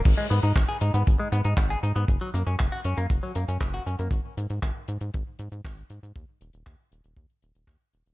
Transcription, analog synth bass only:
X:1
M:4/4
L:1/16
Q:1/4=118
K:G#m
V:1 name="Analog synth bass" clef=bass
G,,, z G,, G,, G,,, z G,, G,, G,,, z G,, G,, G,,,2 G,, G,, | F,,, z F,, F,, F,,, z F,, F,, F,,, z F,, F,, F,,,2 F,, F,, | G,,, z G,, G,, G,,, z G,, G,, G,,, z G,, G,, G,,,2 G,, G,, | D,, z D,,, D,,, D,, z D,,, D,,, D,, z D,,, D,,, D,, z D,,, D,,, |]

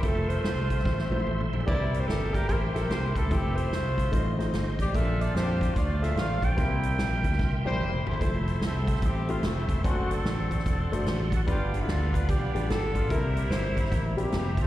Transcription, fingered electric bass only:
X:1
M:4/4
L:1/8
Q:"Swing" 1/4=147
K:F
V:1 name="Fingered electric bass" clef=bass
F,,,2 C,,2 A,,, B,,, A,,, B,,, | C,,2 G,,,2 A,,, B,,, C,, D,, | F,,,2 C,,2 A,,,2 G,,, A,,, | B,,,2 F,,2 D,,2 A,,, B,,, |
C,,2 B,,, D,, C,, B,,, F,,, G,,, | F,,,2 C,,2 A,,,2 F,,, E,,, | ^F,,,2 A,,,2 E,,, F,,, A,,,2 | G,,,2 D,,2 =B,,, A,,, G,,,2 |
C,,2 G,,,2 A,,, B,,, F,,, G,,, |]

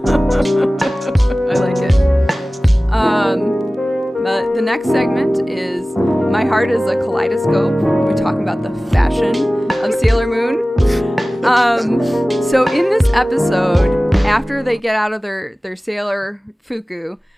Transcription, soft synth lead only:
X:1
M:4/4
L:1/16
Q:"Swing 16ths" 1/4=81
K:Ab
V:1 name="Soft synth lead"
z =B G2 d2 B4 d3 z3 | z B A2 c2 B4 G3 z3 | z B G2 c2 B4 d3 z3 | z B A2 c2 B4 A3 z3 |
z B A2 c2 B4 _c3 z3 |]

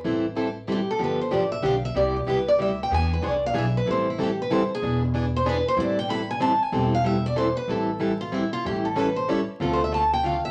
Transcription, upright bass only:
X:1
M:3/4
L:1/8
Q:"Swing" 1/4=188
K:Am
V:1 name="Upright bass" clef=bass
A,,,6 | G,,,2 A,,,2 B,,,2 | C,,2 C,,2 D,,2 | E,,2 C,,2 B,,,2 |
A,,,6 | E,,,6 | A,,,6 | E,,,6 |
A,,,6 | A,,,6 | D,,6 |]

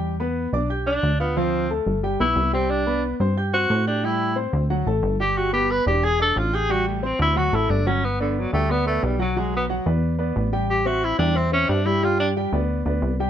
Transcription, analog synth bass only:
X:1
M:4/4
L:1/8
Q:1/4=180
K:G
V:1 name="Analog synth bass" clef=bass
E,,3 B,,,3 D,,2- | D,,3 G,,,2 B,,, C,,2- | C,,3 G,,3 A,,2- | A,,3 D,,2 A,,, G,,,2- |
G,,,3 E,,,3 A,,,2- | A,,,3 D,,2 A,,, G,,,2- | G,,,3 D,,3 B,,,2- | B,,,3 E,,3 A,,,2- |
A,,,3 E,,3 G,,2- | G,,3 D,,2 D,, C,,2 |]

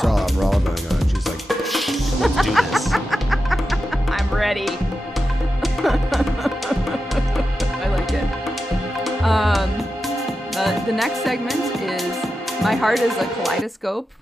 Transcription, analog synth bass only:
X:1
M:4/4
L:1/16
Q:"Swing 16ths" 1/4=123
K:Fm
V:1 name="Analog synth bass" clef=bass
F,,, z C,, E,,, z3 E,,, z8 | F,,, z C,, E,,, z3 E,,, z2 F,,,3 z F,,, z | F,,, z C,, E,,, z3 E,,, z2 F,,,3 z F,,, z | F,,, z C,, E,,, z3 E,,, z2 F,,,3 z F,,, z |
F,,, z C,, E,,, z3 E,,, z3 F,, z F,, B,,, z | z16 | z16 |]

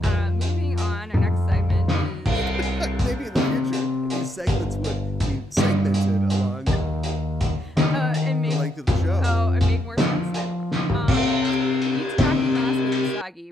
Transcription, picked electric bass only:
X:1
M:6/8
L:1/8
Q:3/8=54
K:Cm
V:1 name="Picked electric bass" clef=bass
F,,3 F,,3 | C,,3 C,3 | G,,,3 G,,3 | E,,3 E,3 |
F,,3 F,3 | C,3 C,3 |]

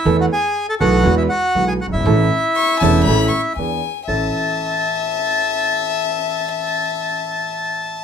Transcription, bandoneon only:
X:1
M:4/4
L:1/16
Q:1/4=120
K:A
V:1 name="Bandoneon"
[Ee] [Ff] [Gg]3 [Aa] [Ff]3 [Ee] [Ff]3 [Gg] [Ff] [Ee]- | [Ee]12 z4 | a16- | a16 |]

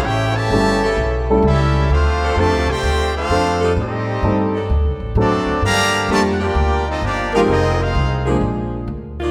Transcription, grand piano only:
X:1
M:4/4
L:1/8
Q:"Swing" 1/4=129
K:Gm
V:1 name="Grand piano"
z2 [G,A,^C=EA] z2 [G,A,CEA] z2 | z2 [F,A,CDA] z3 [F,A,CDA]2 | z2 [G,A,CEA] z3 [^F,A,CDA]2 | z2 [F,G,B,DG] z4 [F,_A,CEG] |
z3 [F,_A,B,D_A]3 z2 |]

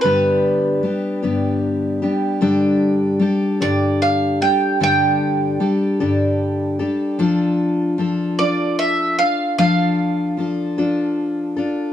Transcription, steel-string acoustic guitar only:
X:1
M:6/8
L:1/8
Q:3/8=50
K:Gmix
V:1 name="Steel-string acoustic guitar"
[G,,D,G,B,DG]2 [G,B,DG] [G,,D,G,B,DG]2 [G,B,DG] | [G,,D,G,DGA]2 [G,DGA] [G,,D,G,DGA]2 [G,DGA] | [G,,D,G,DGA]2 [G,DGA] [G,,D,G,DGA]2 [G,DGA] | [F,DFA]2 [F,DFA] [F,DFA]2 [DFA] |
[F,DFA]2 [F,DFA] [F,DFA]2 [DFA] |]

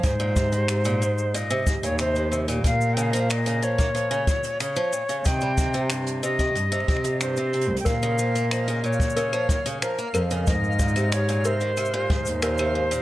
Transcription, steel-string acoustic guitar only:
X:1
M:4/4
L:1/16
Q:1/4=92
K:Bbdor
V:1 name="Steel-string acoustic guitar" clef=bass
A,, B,, C, E, C, B,, A,,2 B,, C, A,, B,, C, E, C, B,, | B,,2 D, F, B,, D, F, B, F, D, B,,2 D, F, B,, D, | E, G, E, C, G,,2 C, E, G,, C, C C, G,, C, C z | B,, D, F, B, F, D, B,,2 D, F, B,, D, F, B, F, D, |
A,,2 B,, C, A,, B,, C, E, C, B,, A,,2 B,, C, A,, B,, |]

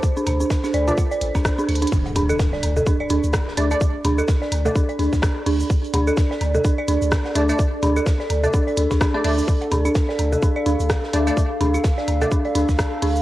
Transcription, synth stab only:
X:1
M:4/4
L:1/16
Q:"Swing 16ths" 1/4=127
K:Dm
V:1 name="Synth stab"
z6 z [A,Dd] z8 | z12 z2 [A,Dd] [A,Dd] | z6 z [A,Dd] z8 | z12 z2 [A,Dd] [A,Dd] |
z6 z [A,Dd] z4 z [A,Dd] [A,Dd] z | z12 z2 [A,Dd] [A,Dd] | z6 z [A,Dd] z8 |]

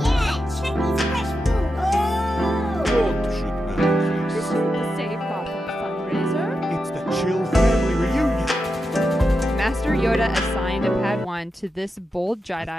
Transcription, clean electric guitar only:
X:1
M:4/4
L:1/16
Q:"Swing 16ths" 1/4=64
K:Am
V:1 name="Clean electric guitar"
D,4 G,2 C2 [G,CF]2 G,2 F,4 | E,4 B,2 C D [B,DG]2 B,2 [DG]4 | A,2 C2 [CGB]2 G2 [CG]4 C2 B,,2 |]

